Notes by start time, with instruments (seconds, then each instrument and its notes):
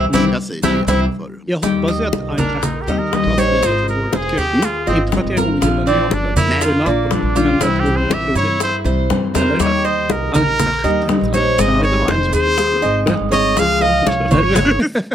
0.13 upright bass C2, nylon-string guitar E3 G3 C4, cuban tres C4 E4 G4, trumpet E4, low bongo, high conga, maracas
0.62 upright bass C2, nylon-string guitar E3 G3 C4, cuban tres C4 E4 G4, trumpet E4, low bongo, high conga, maracas
0.87 upright bass C2, nylon-string guitar E3 G3 C4, cuban tres C4 E4 G4, trumpet E4, low bongo, high conga, maracas
1.62 upright bass D#2, nylon-string guitar D#3 G3 A#3 D#4 G4, cuban tres G4, high bongo, high conga, maracas
1.88 cuban tres D#5, high conga, maracas
2.13 high bongo, high conga, maracas
2.37 upright bass A#1, trumpet D4, cuban tres A#4, high conga, low conga, maracas
2.63 trumpet D#4, muted nylon-string guitar stroke, high bongo, high conga, low conga, maracas
2.82 trumpet G4
2.87 upright bass D#2, nylon-string guitar G3 A#3 D#4 G4, cuban tres D#5, high conga, maracas
2.99 trumpet A#4
3.13 nylon-string guitar G3 A#3 D#4 G4, trumpet D#5, high bongo, low bongo, high conga, maracas
3.25 upright bass A#1
3.37 nylon-string guitar G3 A#3 D#4 G4, cuban tres C5, trumpet C#5, high conga, maracas
3.62 upright bass G#1, nylon-string guitar G#3 C4 F4, cuban tres D#4, high bongo, high conga, maracas
3.66 trumpet C5
3.88 trumpet A#4, high conga, maracas
4.12 upright bass F1, trumpet G#4, cuban tres C5, high bongo, high conga, maracas
4.37 upright bass D#2, trumpet G4, cuban tres G#4, high bongo, maracas
4.62 trumpet F4, muted nylon-string guitar stroke, high bongo, high conga, maracas
4.87 upright bass G#1, nylon-string guitar C4 F4, trumpet C4, cuban tres D#5, high bongo, high conga, maracas
5.12 nylon-string guitar G#3 C4 F4, high bongo, low bongo, high conga, maracas
5.24 upright bass G#1
5.36 nylon-string guitar C4 F4, cuban tres A#4, high bongo, high conga, maracas
5.60 upright bass A#1, nylon-string guitar F3 A#3 D4 F4, cuban tres F4, high bongo, high conga, maracas
5.87 trumpet C4, cuban tres D5, high conga, maracas
6.11 upright bass G1, trumpet D4, high bongo, high conga, maracas
6.36 upright bass F2, trumpet E4, cuban tres A#4, high conga, low conga, maracas
6.61 trumpet F4, muted nylon-string guitar stroke, high bongo, high conga, maracas
6.85 upright bass A#1, trumpet A#3, nylon-string guitar A#3 D4 F4, cuban tres D5, high conga, maracas
7.10 nylon-string guitar F3 A#3 D4 F4, trumpet D4, high bongo, low bongo, high conga, maracas
7.23 upright bass A#1
7.35 nylon-string guitar A#3 D4 F4, trumpet F4, cuban tres G4, high conga, maracas
7.59 upright bass C2, nylon-string guitar C3 E3 G3 C4 E4, cuban tres C4, trumpet E4, high bongo, high conga, maracas
7.80 trumpet G4
7.86 high conga, maracas
7.97 trumpet C5
8.10 upright bass A#1, cuban tres G4, trumpet E5, high bongo, high conga, maracas
8.35 upright bass G2, cuban tres E4, trumpet C#5, high bongo, maracas
8.59 trumpet C5, muted nylon-string guitar stroke, high bongo, high conga, maracas
8.84 upright bass C2, nylon-string guitar E3 G3 C4 E4, cuban tres C5, high bongo, high conga, maracas
9.10 upright bass G2, nylon-string guitar E3 G3 C4 E4, high bongo, low bongo, high conga, maracas
9.34 upright bass E2, nylon-string guitar E3 G3 C4 E4, cuban tres A#4, trumpet C5, high bongo, high conga, maracas
9.59 upright bass D#2, nylon-string guitar D#3 G3 A#3 D#4 G4, cuban tres G4, trumpet C#5, high bongo, high conga, maracas
9.85 trumpet C5, cuban tres D#5, high conga, maracas
10.09 upright bass C2, trumpet A#4, high bongo, high conga, maracas
10.34 upright bass A#1, trumpet A#4, cuban tres A#4, high conga, low conga, maracas
10.59 muted nylon-string guitar stroke, high bongo, high conga, low conga, maracas
10.84 upright bass D#2, nylon-string guitar G3 A#3 D#4 G4, cuban tres D#5, high conga, maracas
11.08 nylon-string guitar G3 A#3 D#4 G4, high bongo, low bongo, high conga, maracas
11.21 upright bass A#1
11.33 nylon-string guitar G3 A#3 D#4 G4, cuban tres C5, trumpet C#5, high conga, maracas
11.58 upright bass G#1, nylon-string guitar D#3 G#3 C4 D#4 G#4, cuban tres D#4, trumpet D#5, high bongo, high conga, maracas
11.83 trumpet C#5, high conga, maracas
12.08 upright bass F1, cuban tres C5, trumpet C5, high bongo, high conga, maracas
12.33 upright bass D#2, cuban tres G#4, trumpet C5, high bongo, maracas
12.57 muted nylon-string guitar stroke, high bongo, high conga, maracas
12.81 upright bass G#1, nylon-string guitar G#3 C4 D#4 G#4, cuban tres D#5, high bongo, high conga, maracas
13.06 nylon-string guitar G#3 C4 D#4 G#4, high bongo, low bongo, high conga, maracas
13.19 upright bass G#1
13.31 nylon-string guitar G#3 C4 D#4 G#4, cuban tres C#5, trumpet D#5, high bongo, high conga, maracas
13.56 upright bass C#2, nylon-string guitar C#3 F3 G#3 C#4 F4, cuban tres G#4, trumpet F5, high bongo, high conga, maracas
13.81 trumpet D#5, cuban tres F5, high conga, maracas
14.06 upright bass C2, trumpet C#5, high bongo, high conga, maracas
14.31 upright bass G#1, cuban tres C#5, trumpet C#5, high conga, low conga, maracas
14.55 muted nylon-string guitar stroke, high bongo, high conga, low conga, maracas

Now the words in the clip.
Mm. Jag säger 3-1 på förr. Jag hoppas ju att Eintracht Frankfurt tar sig vidare för det vore rätt kul. Mm, ja. Inte för att jag ogillar Neapel Nej, och nej. Napoli, men det vore rätt roligt. Mm. Eller? Eintracht. Eintracht. Eintracht. Ja. Vet du vad Eintracht betyder? Berätta. Inte jag heller. Nej, du